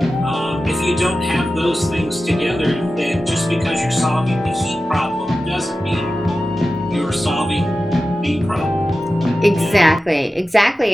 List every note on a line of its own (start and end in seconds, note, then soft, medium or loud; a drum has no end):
0.00 0.27 C2 loud
0.00 0.21 E3 medium
0.00 0.62 G3 medium
0.00 0.31 A3 medium
0.00 0.62 A3 medium
0.00 0.62 C4 medium
0.00 0.33 D4 medium
0.00 0.34 G4 medium
0.00 0.62 G4 medium
0.00 0.67 A#4 medium
0.00 0.67 C5 loud
0.00 0.36 G5 loud
0.00 snare loud
0.00 closed hi-hat medium
0.16 high conga medium
0.30 0.62 E3 medium
0.30 0.62 A3 medium
0.30 0.63 D4 medium
0.30 0.63 G4 medium
0.30 closed hi-hat medium
0.30 muted conga soft
0.30 low conga soft
0.34 0.64 A4 medium
0.34 0.69 A5 medium
0.52 0.66 D2 medium
0.63 1.60 D#2 loud
0.63 3.26 D#3 medium
0.63 1.55 F3 loud
0.63 3.26 G#3 medium
0.63 1.56 A#3 medium
0.63 3.26 C#4 medium
0.63 1.57 D#4 medium
0.63 3.26 F4 medium
0.63 1.57 G#4 loud
0.63 kick loud
0.63 closed hi-hat medium
0.63 muted conga soft
0.63 low conga medium
0.67 1.58 C5 loud
0.67 1.98 A#5 loud
0.97 kick loud
0.97 closed hi-hat medium
0.97 muted conga soft
0.97 high conga soft
1.30 closed hi-hat medium
1.30 muted conga soft
1.34 snare loud
1.62 2.24 F3 medium
1.62 2.24 A#3 medium
1.62 2.25 D#4 medium
1.62 1.72 G4 medium
1.62 muted fingered electric bass stroke soft
1.62 open hi-hat soft
1.62 high conga medium
1.62 low conga medium
1.66 2.26 C5 medium
1.72 2.29 G#4 medium
1.82 1.94 D#2 medium
1.82 kick loud
1.96 kick loud
1.96 closed hi-hat medium
1.96 muted conga soft
1.96 high conga medium
2.28 3.20 F3 medium
2.28 3.21 A#3 medium
2.28 3.22 D#4 medium
2.28 3.22 G#4 medium
2.28 muted fingered electric bass stroke medium
2.28 kick medium
2.28 closed hi-hat medium
2.28 muted conga soft
2.28 high conga medium
2.32 2.38 D5 medium
2.39 2.67 D#5 medium
2.50 2.61 C#2 medium
2.63 2.80 G5 medium
2.63 2.94 A#5 medium
2.63 snare loud
2.63 closed hi-hat medium
2.63 muted conga soft
2.81 2.95 G#5 medium
2.81 high conga medium
2.95 3.27 F5 medium
2.95 closed hi-hat medium
2.95 muted conga soft
2.95 low conga soft
3.14 3.46 D#5 medium
3.14 kick loud
3.27 3.56 A1 loud
3.27 5.90 D3 medium
3.27 4.19 F#3 loud
3.27 5.90 A3 medium
3.27 4.20 B3 loud
3.27 5.90 B3 medium
3.27 4.20 E4 loud
3.27 4.21 A4 loud
3.27 5.90 G5 medium
3.27 kick loud
3.27 closed hi-hat medium
3.27 muted conga soft
3.27 low conga medium
3.31 3.37 C#5 loud
3.37 4.25 D5 loud
3.62 3.71 G#5 medium
3.62 kick medium
3.62 closed hi-hat medium
3.62 muted conga soft
3.62 high conga soft
3.70 3.94 G5 medium
3.82 4.35 B1 medium
3.93 closed hi-hat medium
3.97 4.65 G5 medium
3.97 snare loud
4.26 5.49 F#3 medium
4.26 5.49 B3 medium
4.26 5.50 E4 medium
4.26 5.50 A4 medium
4.26 closed hi-hat medium
4.26 muted conga soft
4.26 high conga medium
4.26 low conga medium
4.31 4.36 D5 medium
4.37 5.54 E5 medium
4.45 kick medium
4.60 5.94 A5 loud
4.60 kick loud
4.60 closed hi-hat medium
4.60 muted conga soft
4.60 high conga medium
4.93 kick medium
4.93 closed hi-hat medium
4.93 high conga medium
5.27 5.54 D2 medium
5.27 snare loud
5.27 closed hi-hat medium
5.27 muted conga soft
5.45 high conga medium
5.58 5.89 F#3 medium
5.58 5.90 B3 medium
5.58 5.90 E4 medium
5.58 5.91 A4 medium
5.58 closed hi-hat medium
5.58 low conga soft
5.62 5.91 C#5 loud
5.80 5.93 G1 medium
5.91 6.88 G#1 loud
5.91 8.54 C#3 medium
5.91 6.83 F3 loud
5.91 8.54 G#3 medium
5.91 6.84 A#3 medium
5.91 8.54 A#3 medium
5.91 6.84 D#4 medium
5.91 6.85 G#4 medium
5.91 8.54 F#5 medium
5.91 6.24 A#5 loud
5.91 kick loud
5.91 closed hi-hat medium
5.91 muted conga soft
5.91 low conga medium
5.95 6.85 C#5 loud
6.25 6.88 A#5 medium
6.25 kick medium
6.25 closed hi-hat medium
6.25 muted conga soft
6.25 high conga soft
6.57 closed hi-hat medium
6.57 muted conga soft
6.61 snare loud
6.91 7.52 F3 medium
6.91 7.53 A#3 medium
6.91 7.53 D#4 medium
6.91 7.54 G#4 medium
6.91 muted fingered electric bass stroke soft
6.91 open hi-hat medium
6.91 muted conga soft
6.91 high conga medium
6.91 low conga medium
6.95 7.54 C5 medium
7.09 7.22 G#1 medium
7.09 kick loud
7.24 8.20 G#5 loud
7.24 kick loud
7.24 closed hi-hat medium
7.24 high conga medium
7.45 7.56 F#1 medium
7.56 7.72 G#1 medium
7.56 8.48 F3 medium
7.56 8.48 A#3 medium
7.56 8.49 D#4 medium
7.56 8.50 G#4 medium
7.56 kick medium
7.56 closed hi-hat medium
7.56 muted conga soft
7.56 high conga medium
7.60 7.66 D5 medium
7.66 8.53 D#5 medium
7.78 7.89 G#1 medium
7.91 8.06 C#2 medium
7.91 snare loud
7.91 closed hi-hat medium
7.91 muted conga soft
8.09 high conga medium
8.23 8.51 F#1 loud
8.23 closed hi-hat medium
8.23 muted conga soft
8.23 low conga soft
8.41 kick loud
8.55 8.84 G1 loud
8.55 9.98 C3 medium
8.55 9.47 E3 loud
8.55 9.98 G3 medium
8.55 9.48 A3 medium
8.55 9.98 A3 medium
8.55 9.48 D4 medium
8.55 9.49 G4 medium
8.55 9.98 F5 medium
8.55 kick loud
8.55 closed hi-hat medium
8.55 muted conga soft
8.55 low conga medium
8.59 8.65 A#4 medium
8.59 8.93 G5 medium
8.66 9.52 C5 loud
8.89 9.23 A#5 medium
8.89 kick medium
8.89 closed hi-hat medium
8.89 high conga soft
9.10 9.62 A1 medium
9.21 9.64 A#5 loud
9.21 closed hi-hat medium
9.21 muted conga soft
9.25 snare loud
9.54 9.98 E3 medium
9.54 9.98 A3 medium
9.54 9.98 D4 medium
9.54 9.98 G4 medium
9.54 closed hi-hat medium
9.54 high conga medium
9.54 low conga medium
9.58 9.64 A#4 medium
9.65 9.98 C5 medium
9.65 9.98 C6 loud
9.73 kick loud
9.88 kick loud
9.88 closed hi-hat medium
9.88 high conga medium